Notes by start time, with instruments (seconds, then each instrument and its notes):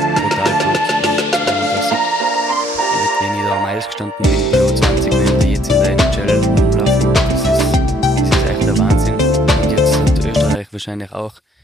Already playing: fingered electric bass D2, grand piano F3 A3 D4 F4, analog synth pad F3 A3 D4 A4 D5, accordion A5, riser
0.02 muted clean electric guitar stroke, closed hi-hat
0.16 clean electric guitar D4, accordion A#5, kick, snare, closed hi-hat
0.31 muted clean electric guitar stroke, snare, closed hi-hat
0.45 fingered electric bass D2, grand piano F3 A3 D4 F4, accordion A5, snare, open hi-hat
0.60 clean electric guitar E4, snare, closed hi-hat
0.75 kick, snare, closed hi-hat
0.89 fingered electric bass D2, snare, closed hi-hat
1.04 fingered electric bass D2, clean electric guitar F4, accordion A5, snare, open hi-hat
1.18 snare, closed hi-hat
1.33 accordion F5, snare, closed hi-hat
1.47 clean electric guitar E4, snare, closed hi-hat
1.62 fingered electric bass D2, muted clean electric guitar stroke, open hi-hat
1.76 clean electric guitar D4, closed hi-hat
1.91 grand piano D2 F3 A#3 D4 F4, analog synth pad D2 A#3 A#4 D5, clean electric guitar A#3, accordion A#5
2.20 grand piano D2 F3 A#3 D4 F4, clean electric guitar A#3
2.35 muted clean electric guitar stroke
2.49 clean electric guitar C4, accordion C6
2.64 muted clean electric guitar stroke
2.78 grand piano D2 F3 A#3 D4 G4, accordion A#5
2.93 clean electric guitar D4
3.22 clean electric guitar D4
3.37 accordion A#5, muted clean electric guitar stroke
3.51 grand piano D2 F3 A#3 D4 F4, clean electric guitar C4
3.66 muted clean electric guitar stroke
3.80 clean electric guitar D4
3.95 clean electric guitar A#3
4.24 analog synth pad C3 G3 A3 E4 G4, grand piano G3 A3 C4 E4 G4, clean electric guitar D4, kick, closed hi-hat, crash, shaker
4.39 closed hi-hat, shaker
4.53 fingered electric bass C2, clean electric guitar C4, synth pluck C5, open hi-hat, shaker
4.68 grand piano E4 A4, muted clean electric guitar stroke, closed hi-hat, shaker
4.82 grand piano G3 A3 C4 E4 G4, synth pluck D5, kick, snare, clap, closed hi-hat, shaker
4.97 clean electric guitar C4, closed hi-hat, shaker
5.11 fingered electric bass C2, synth pluck C5, muted clean electric guitar stroke, open hi-hat, shaker
5.26 clean electric guitar D4, clap, closed hi-hat, shaker
5.41 clean electric guitar C4, kick, closed hi-hat, shaker
5.55 closed hi-hat, shaker
5.70 fingered electric bass C2, synth pluck D5, muted clean electric guitar stroke, open hi-hat, shaker
5.84 clean electric guitar D4, closed hi-hat, shaker
5.99 clean electric guitar C4, synth pluck E5, kick, snare, clap, closed hi-hat, shaker
6.13 muted clean electric guitar stroke, closed hi-hat, shaker
6.28 fingered electric bass A1, synth pluck C5, open hi-hat, shaker
6.43 clean electric guitar C4, closed hi-hat, shaker
6.57 grand piano G3 A3 C4 E4 G4, clean electric guitar D4, kick, closed hi-hat, shaker
6.72 closed hi-hat, shaker
6.86 fingered electric bass C2, clean electric guitar C4, synth pluck D5, open hi-hat, shaker
7.01 grand piano G3 A3 C4 E4 G4, muted clean electric guitar stroke, closed hi-hat, shaker
7.16 synth pluck E5, kick, snare, clap, closed hi-hat, shaker
7.30 clean electric guitar C4, closed hi-hat, shaker
7.45 fingered electric bass C2, synth pluck E5, muted clean electric guitar stroke, open hi-hat, shaker
7.59 clean electric guitar D4, clap, closed hi-hat, shaker
7.74 clean electric guitar C4, synth pluck G5, kick, closed hi-hat, shaker
7.88 muted clean electric guitar stroke, closed hi-hat, shaker
8.03 fingered electric bass C2, synth pluck G5, open hi-hat, shaker
8.17 clean electric guitar D4, closed hi-hat, shaker
8.32 grand piano G3 A3 C4 E4 G4, muted clean electric guitar stroke, kick, snare, clap, closed hi-hat, shaker
8.46 closed hi-hat, shaker
8.61 fingered electric bass A1, clean electric guitar C4, open hi-hat, shaker
8.76 clean electric guitar A3, closed hi-hat, shaker
8.90 analog synth pad D3 F3 F4 A4, grand piano F3 A3 D4 F4 A4, clean electric guitar D4, kick, closed hi-hat, shaker
9.05 closed hi-hat, shaker
9.19 fingered electric bass D2, clean electric guitar C4, synth pluck C5, open hi-hat, shaker
9.34 grand piano F4 A4, muted clean electric guitar stroke, closed hi-hat, shaker
9.48 grand piano F3 A3 D4 F4 A4, synth pluck D5, kick, snare, clap, closed hi-hat, shaker
9.63 clean electric guitar C4, closed hi-hat, shaker
9.77 fingered electric bass D2, synth pluck C5, muted clean electric guitar stroke, open hi-hat, shaker
9.92 clean electric guitar D4, clap, closed hi-hat, shaker
10.07 clean electric guitar C4, kick, closed hi-hat, shaker
10.21 closed hi-hat, shaker
10.36 fingered electric bass D2, synth pluck D5, muted clean electric guitar stroke, open hi-hat, shaker
10.50 clean electric guitar D4, closed hi-hat, shaker